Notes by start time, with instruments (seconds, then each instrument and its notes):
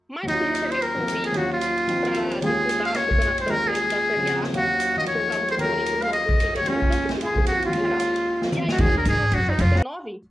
0.23 grand piano D#2 D#3
0.28 grand piano F#3 C#4, muted trumpet D#4, ride
0.34 grand piano F4
0.55 hi-hat pedal, ride
0.71 muted trumpet C5, ride
0.82 muted trumpet A#4, ride
0.96 grand piano D#3 F3 C4 D#4
1.08 hi-hat pedal, ride
1.24 muted trumpet G#4, ride
1.32 grand piano D#2 D#3 F#3 C#4, ride
1.37 grand piano F4, muted trumpet F#4
1.53 muted trumpet F4
1.61 hi-hat pedal, ride
1.78 ride
1.87 grand piano D#3 F3 C4 D#4, ride
2.05 grand piano F#4, ride
2.14 grand piano A#4, hi-hat pedal, ride
2.25 grand piano C5
2.31 grand piano C#5, ride
2.42 grand piano D#2 D#3 G#3 C#4 F4, muted trumpet G#4, ride
2.69 hi-hat pedal, ride
2.85 muted trumpet F5, ride
2.94 muted trumpet C#5, snare, ride
3.11 kick
3.22 hi-hat pedal, ride
3.38 muted trumpet C5, ride
3.47 grand piano D#2 D#3 G#3 C#4 F4, muted trumpet A#4, ride
3.68 muted trumpet G#4
3.75 hi-hat pedal, ride
3.90 ride
4.16 grand piano C#3 F3 C4
4.27 hi-hat pedal, ride
4.44 snare
4.53 grand piano D#2 D#3 F#3 C#4 F5, muted trumpet F#4, ride
4.80 hi-hat pedal, ride
4.97 grand piano D#3 F3 A#3 D#4, muted trumpet D#5
5.06 muted trumpet C#5, ride
5.32 hi-hat pedal, ride
5.48 muted trumpet C5, ride
5.57 grand piano D#2 D#3 F#3 C#4, muted trumpet A#4, ride
5.62 grand piano F4
5.86 hi-hat pedal, ride
6.02 muted trumpet F5, ride
6.13 muted trumpet D#5, ride
6.29 kick
6.40 hi-hat pedal, ride
6.55 muted trumpet C#5, ride
6.61 grand piano D#2 D#3
6.66 grand piano G#3 C#4, muted trumpet C#4, ride
6.72 grand piano F4
6.82 kick
6.92 hi-hat pedal, ride
7.09 snare, ride
7.21 muted trumpet G#4, ride
7.34 grand piano F3 C4 F4, kick
7.46 muted trumpet F#4, hi-hat pedal, ride
7.62 muted trumpet F4, ride
7.67 grand piano D#2 D#3
7.73 grand piano G#3 C#4, ride
7.78 grand piano F4
8.00 hi-hat pedal, ride
8.16 ride
8.42 grand piano F3 C4 F4, snare
8.52 hi-hat pedal, high tom
8.68 muted trumpet F#4, snare
8.78 upright bass D#2, grand piano D#3 G#3 C#4 F#4, muted trumpet G#4, kick, crash
8.97 muted trumpet A#4
9.05 upright bass G#2, muted trumpet G#4, hi-hat pedal, ride
9.32 upright bass F#2, muted trumpet F#4, ride
9.50 muted trumpet D#4
9.59 upright bass F2, muted trumpet F4, hi-hat pedal, ride
9.74 grand piano C#3 F#3 C4 F5, muted trumpet F#4, snare